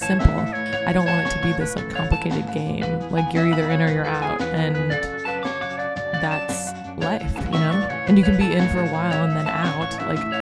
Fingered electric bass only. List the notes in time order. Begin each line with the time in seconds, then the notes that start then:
0.21 A2
0.56 A2
0.73 A1
1.07 A1
1.24 A1
1.78 A1
2.30 A2
2.66 A2
2.84 E1
3.17 E1
3.35 E1
3.88 E1
4.40 E2
4.74 E2
4.92 F#1
5.27 F#1
5.44 F#1
5.97 F#1
6.49 F#2
6.84 F#2
7.02 A1
7.37 A1
7.56 A1
8.07 A1
8.61 A2
8.95 A2
9.12 A1
9.47 A1
9.64 A1
10.17 A1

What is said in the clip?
simple. I don't want it to be this like complicated game. Like you're either in or you're out and that's life you know? And you can be in for a while and then out. Like